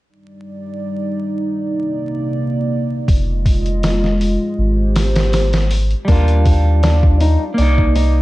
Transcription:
0.08 1.57 G3 medium
0.08 3.05 D#4 medium
0.08 1.57 D5 medium
1.59 3.07 C3 medium
1.59 3.07 A#3 medium
1.59 3.07 D5 medium
3.08 4.37 F1 loud
3.08 6.06 G#3 medium
3.08 4.57 F4 medium
3.08 4.57 D#5 medium
3.08 kick loud
3.08 open hi-hat medium
3.46 kick medium
3.46 open hi-hat medium
3.66 closed hi-hat soft
3.83 snare loud
3.83 open hi-hat medium
4.04 snare soft
4.21 open hi-hat medium
4.58 5.94 G#1 medium
4.58 6.07 G4 medium
4.58 6.07 C5 medium
4.96 snare medium
4.96 open hi-hat medium
5.16 snare loud
5.16 open hi-hat medium
5.33 snare medium
5.33 open hi-hat medium
5.53 snare loud
5.53 open hi-hat medium
5.71 open hi-hat medium
5.91 closed hi-hat soft
6.05 7.37 D#2 medium
6.05 7.50 G3 medium
6.05 6.44 A#3 medium
6.05 7.51 D4 medium
6.05 kick loud
6.05 open hi-hat medium
6.12 7.53 F4 medium
6.28 closed hi-hat soft
6.45 kick medium
6.45 open hi-hat medium
6.83 7.17 D4 medium
6.83 snare loud
6.83 open hi-hat medium
7.03 kick medium
7.21 7.43 D#4 medium
7.21 open hi-hat medium
7.54 8.21 A#3 medium
7.54 8.21 D5 medium
7.54 open hi-hat medium
7.58 8.21 C2 medium
7.58 8.21 D#4 medium
7.78 kick medium
7.95 8.21 D#4 medium
7.95 open hi-hat medium

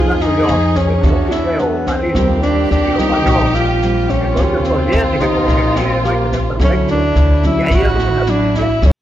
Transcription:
0.00 0.44 F2 medium
0.00 1.01 F3 medium
0.00 0.48 C4 medium
0.00 0.48 D#4 medium
0.00 1.01 D#4 soft
0.00 0.23 F4 loud
0.00 0.48 G#4 medium
0.00 1.03 G#4 soft
0.00 1.04 G#4 loud
0.00 1.03 C5 soft
0.20 0.78 D#4 loud
0.20 snare soft
0.48 1.00 F2 medium
0.48 cross-stick medium
0.48 snare soft
0.75 1.34 C#4 medium
0.75 1.55 G#4 medium
0.75 1.55 C#5 medium
0.75 kick soft
0.75 snare soft
1.01 2.11 E2 medium
1.01 2.12 E3 medium
1.01 2.11 D4 medium
1.01 2.13 F#4 soft
1.01 1.88 F#4 medium
1.01 2.13 G#4 soft
1.01 kick medium
1.01 snare soft
1.07 2.15 C#5 medium
1.31 1.60 E4 medium
1.31 cross-stick medium
1.31 snare soft
1.59 1.89 B3 medium
1.59 1.95 D4 medium
1.59 1.95 G#4 medium
1.59 1.96 C#5 medium
1.59 snare soft
1.87 2.42 C4 medium
1.87 kick soft
1.87 snare soft
2.13 2.67 D#2 medium
2.13 3.23 D#3 medium
2.13 2.70 G3 medium
2.13 4.32 C4 soft
2.13 2.70 C4 medium
2.13 4.33 F4 soft
2.13 2.71 F4 medium
2.13 4.33 G4 loud
2.13 4.34 G4 soft
2.13 kick medium
2.13 cross-stick medium
2.13 snare soft
2.19 4.35 A#4 medium
2.42 2.69 D4 medium
2.42 snare soft
2.71 3.22 D#2 medium
2.71 3.00 D4 medium
2.71 snare soft
2.98 3.77 G3 medium
2.98 3.78 C4 medium
2.98 3.56 D#4 medium
2.98 3.78 F4 medium
2.98 kick soft
2.98 snare soft
3.26 4.33 A#1 medium
3.26 4.35 A#2 medium
3.26 kick medium
3.26 cross-stick medium
3.26 snare soft
3.54 4.11 F4 medium
3.54 snare soft
3.82 4.33 G3 medium
3.82 4.34 C4 medium
3.82 4.34 F4 medium
3.82 snare soft
4.09 4.67 C#4 medium
4.09 kick soft
4.09 snare soft
4.34 4.89 D#2 medium
4.34 6.54 C4 soft
4.34 6.59 F4 loud
4.34 6.56 F4 soft
4.34 kick medium
4.34 cross-stick medium
4.34 snare soft
4.39 5.46 D#3 medium
4.39 6.57 G4 soft
4.39 5.17 G4 medium
4.39 5.18 C5 medium
4.39 6.57 C5 soft
4.64 5.23 C4 medium
4.64 snare soft
4.92 5.45 D#2 medium
4.92 cross-stick medium
4.92 snare soft
5.20 6.00 C#4 medium
5.20 5.79 D#4 medium
5.20 6.00 G4 medium
5.20 6.00 C5 medium
5.20 kick soft
5.20 snare soft
5.48 6.56 A#1 medium
5.48 6.57 A#2 medium
5.48 kick medium
5.48 snare soft
5.76 6.07 C4 medium
5.76 cross-stick medium
5.76 snare soft
6.04 6.33 A#3 medium
6.04 6.55 C#4 medium
6.04 6.56 G4 medium
6.04 6.56 C5 medium
6.04 snare soft
6.32 kick soft
6.32 snare soft
6.56 7.11 D2 medium
6.56 7.69 D3 medium
6.56 8.77 E4 soft
6.56 8.92 E4 medium
6.56 8.78 F#4 soft
6.56 kick medium
6.56 cross-stick medium
6.56 snare soft
6.60 7.15 F#3 medium
6.60 7.16 C#4 medium
6.60 6.88 C#4 loud
6.60 7.16 E4 medium
6.60 8.79 A4 soft
6.60 8.80 C#5 medium
6.88 7.41 D4 loud
6.88 snare soft
7.16 7.67 D2 medium
7.16 snare soft
7.43 8.22 F#3 medium
7.43 8.23 C#4 medium
7.43 8.23 E4 medium
7.43 7.76 E4 loud
7.43 kick soft
7.43 snare soft
7.70 8.78 A1 medium
7.70 8.80 A2 medium
7.70 kick medium
7.70 cross-stick medium
7.70 snare soft
7.75 8.31 F#4 loud
7.99 snare soft
8.26 8.79 F#3 medium
8.26 8.79 C#4 medium
8.26 8.56 D4 loud
8.26 8.79 E4 medium
8.26 snare soft
8.54 8.88 E4 medium
8.54 kick soft
8.54 snare soft
8.80 8.92 D2 medium
8.80 8.92 D3 medium
8.80 8.92 F#3 medium
8.80 8.92 C#4 medium
8.80 8.92 E4 soft
8.80 8.92 E4 medium
8.80 8.92 F#4 soft
8.80 8.92 A4 soft
8.80 kick medium
8.80 cross-stick medium
8.80 snare soft
8.86 8.92 C#4 medium
8.86 8.92 C#5 medium

